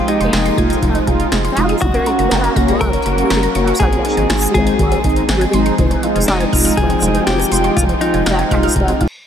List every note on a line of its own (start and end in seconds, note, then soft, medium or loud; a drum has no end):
0.00 1.78 F3 medium
0.00 1.78 G#3 medium
0.00 1.78 C4 medium
0.00 1.78 D#4 medium
0.00 1.78 G5 medium
0.08 0.28 G#3 medium
0.08 0.28 D#4 medium
0.08 1.03 D#4 medium
0.08 0.28 G4 medium
0.08 0.16 G#4 medium
0.08 closed hi-hat medium
0.20 0.29 F1 loud
0.20 0.29 C6 medium
0.20 closed hi-hat soft
0.33 0.50 F1 loud
0.33 0.41 G#4 medium
0.33 snare loud
0.33 closed hi-hat medium
0.45 0.54 C6 medium
0.45 closed hi-hat medium
0.58 0.75 F1 loud
0.58 0.78 G#3 medium
0.58 0.77 D#4 medium
0.58 0.77 F4 medium
0.58 0.66 G#6 medium
0.58 kick medium
0.58 closed hi-hat medium
0.70 0.78 G#6 medium
0.70 closed hi-hat medium
0.82 1.00 F1 loud
0.82 0.91 F3 medium
0.82 kick medium
0.82 closed hi-hat medium
0.95 1.03 D#4 medium
0.95 closed hi-hat medium
1.07 1.25 F1 medium
1.07 1.27 G#3 medium
1.07 1.27 D#4 medium
1.07 1.27 F4 loud
1.07 1.16 G#4 medium
1.07 kick medium
1.07 closed hi-hat medium
1.20 closed hi-hat soft
1.32 1.49 F1 medium
1.32 1.41 G#4 medium
1.32 snare loud
1.32 closed hi-hat medium
1.45 1.53 C6 medium
1.45 closed hi-hat medium
1.57 1.74 F1 medium
1.57 1.77 G#3 medium
1.57 1.77 D#4 medium
1.57 1.77 F4 loud
1.57 1.65 D#6 medium
1.57 closed hi-hat medium
1.69 1.78 D#6 medium
1.69 closed hi-hat soft
1.82 1.99 F#1 loud
1.82 1.90 F#3 medium
1.82 3.78 A#3 medium
1.82 3.78 C#4 medium
1.82 2.52 F#4 loud
1.82 3.78 F#4 medium
1.82 kick loud
1.82 closed hi-hat medium
1.94 2.02 C#4 medium
1.94 closed hi-hat soft
2.06 2.26 A#3 medium
2.06 2.26 C#4 medium
2.06 2.26 F#4 medium
2.06 2.15 A#4 medium
2.06 closed hi-hat medium
2.19 2.28 F#1 loud
2.19 2.27 A#5 medium
2.19 closed hi-hat soft
2.31 2.49 F#1 loud
2.31 2.40 A#4 medium
2.31 snare loud
2.31 closed hi-hat medium
2.44 2.52 A#5 medium
2.44 closed hi-hat medium
2.56 2.73 F#1 loud
2.56 2.76 A#3 medium
2.56 2.76 C#4 medium
2.56 2.76 F#4 loud
2.56 2.64 A#6 medium
2.56 kick medium
2.56 closed hi-hat medium
2.68 2.77 A#6 medium
2.68 closed hi-hat medium
2.81 2.98 F#1 loud
2.81 2.89 F#3 medium
2.81 3.79 A#4 loud
2.81 kick medium
2.81 closed hi-hat medium
2.93 3.02 C#4 medium
2.93 closed hi-hat medium
3.06 3.23 F#1 loud
3.06 3.25 A#3 medium
3.06 3.25 C#4 medium
3.06 3.25 F#4 medium
3.06 3.14 A#4 medium
3.06 closed hi-hat medium
3.18 closed hi-hat soft
3.30 3.48 F#1 loud
3.30 3.39 A#4 medium
3.30 snare loud
3.30 closed hi-hat medium
3.43 3.51 A#5 medium
3.43 closed hi-hat medium
3.55 3.73 F#1 medium
3.55 3.75 A#3 medium
3.55 3.75 C#4 medium
3.55 3.75 F#4 loud
3.55 3.64 C#6 medium
3.55 closed hi-hat medium
3.68 3.76 C#6 medium
3.68 closed hi-hat soft
3.80 3.97 G#1 loud
3.80 3.88 D#3 medium
3.80 5.76 G#3 medium
3.80 9.08 C4 medium
3.80 9.08 D#4 medium
3.80 4.53 G#4 medium
3.80 kick loud
3.80 closed hi-hat medium
3.92 4.01 C4 medium
3.92 closed hi-hat soft
4.05 4.25 G#3 medium
4.05 4.25 C4 medium
4.05 4.25 D#4 medium
4.05 4.13 G#4 medium
4.05 closed hi-hat medium
4.17 4.26 G#1 medium
4.17 4.26 G#5 medium
4.17 closed hi-hat soft
4.30 4.47 G#1 loud
4.30 4.38 G#4 medium
4.30 snare loud
4.30 closed hi-hat medium
4.42 4.50 G#5 medium
4.42 closed hi-hat medium
4.54 4.72 G#1 loud
4.54 4.74 G#3 medium
4.54 4.74 C4 medium
4.54 4.74 D#4 medium
4.54 5.00 G#4 medium
4.54 4.63 G#6 medium
4.54 kick medium
4.54 closed hi-hat medium
4.67 4.75 G#6 medium
4.67 closed hi-hat medium
4.79 4.96 G#1 loud
4.79 4.88 D#3 medium
4.79 kick medium
4.79 closed hi-hat medium
4.92 5.00 C4 medium
4.92 closed hi-hat medium
5.04 5.21 G#1 loud
5.04 5.24 G#3 medium
5.04 5.24 C4 medium
5.04 5.24 D#4 medium
5.04 5.12 G#4 medium
5.04 kick medium
5.04 closed hi-hat medium
5.16 closed hi-hat soft
5.29 5.46 G#1 loud
5.29 5.37 G#4 medium
5.29 snare loud
5.29 closed hi-hat medium
5.41 5.49 G#5 medium
5.41 closed hi-hat medium
5.53 5.71 G#1 loud
5.53 5.73 G#3 medium
5.53 5.73 C4 medium
5.53 5.73 D#4 loud
5.53 5.62 C6 medium
5.53 closed hi-hat medium
5.66 5.74 C6 medium
5.66 closed hi-hat soft
5.78 5.96 F1 loud
5.78 5.87 D#3 medium
5.78 9.08 F3 medium
5.78 9.08 G#3 medium
5.78 9.08 G5 medium
5.78 kick loud
5.78 closed hi-hat medium
5.91 5.99 C4 medium
5.91 closed hi-hat soft
6.03 6.23 G#3 medium
6.03 6.23 D#4 medium
6.03 6.11 F4 medium
6.03 6.23 F4 medium
6.03 closed hi-hat medium
6.16 6.24 F1 loud
6.16 6.24 G#5 medium
6.16 closed hi-hat soft
6.28 6.45 F1 loud
6.28 6.79 D#4 medium
6.28 6.36 F4 medium
6.28 snare loud
6.28 closed hi-hat medium
6.40 6.49 G#5 medium
6.40 closed hi-hat medium
6.52 6.70 F1 loud
6.52 6.72 G#3 medium
6.52 6.72 D#4 medium
6.52 6.72 F4 medium
6.52 6.61 F6 medium
6.52 kick medium
6.52 closed hi-hat medium
6.65 6.73 F6 medium
6.65 closed hi-hat medium
6.77 6.95 F1 loud
6.77 6.86 D#3 medium
6.77 7.26 G#4 loud
6.77 kick medium
6.77 closed hi-hat medium
6.90 6.98 C4 medium
6.90 closed hi-hat medium
7.02 7.20 F1 loud
7.02 7.22 G#3 medium
7.02 7.22 D#4 medium
7.02 7.11 F4 medium
7.02 7.22 G#4 medium
7.02 closed hi-hat medium
7.15 closed hi-hat soft
7.27 7.44 F1 loud
7.27 7.35 F4 medium
7.27 7.78 G4 loud
7.27 snare loud
7.27 closed hi-hat medium
7.39 7.48 G#5 medium
7.39 closed hi-hat medium
7.52 7.69 F1 loud
7.52 7.72 G#3 medium
7.52 7.72 D#4 medium
7.52 7.72 F4 medium
7.52 7.60 C6 medium
7.52 closed hi-hat medium
7.64 7.73 C6 medium
7.64 closed hi-hat soft
7.76 7.94 F1 loud
7.76 7.85 D#3 loud
7.76 7.83 F4 medium
7.76 kick loud
7.76 closed hi-hat medium
7.89 7.97 C4 medium
7.89 closed hi-hat soft
8.01 8.21 G#3 medium
8.01 8.96 D#4 medium
8.01 8.21 D#4 medium
8.01 8.10 F4 medium
8.01 8.21 F4 medium
8.01 closed hi-hat medium
8.14 8.23 F1 loud
8.14 8.22 G#5 medium
8.14 closed hi-hat soft
8.26 8.44 F1 loud
8.26 8.35 F4 medium
8.26 snare loud
8.26 closed hi-hat medium
8.39 8.47 G#5 medium
8.39 closed hi-hat medium
8.51 8.68 F1 loud
8.51 8.71 G#3 medium
8.51 8.71 D#4 medium
8.51 8.71 F4 medium
8.51 8.59 F6 medium
8.51 kick medium
8.51 closed hi-hat medium
8.63 8.72 F6 medium
8.63 closed hi-hat medium
8.76 8.93 F1 loud
8.76 8.84 D#3 medium
8.76 kick medium
8.76 closed hi-hat medium
8.88 8.97 C4 medium
8.88 closed hi-hat medium
9.01 9.08 F1 loud
9.01 9.08 G#3 medium
9.01 9.08 D#4 medium
9.01 9.08 F4 loud
9.01 9.08 F4 medium
9.01 kick medium
9.01 closed hi-hat medium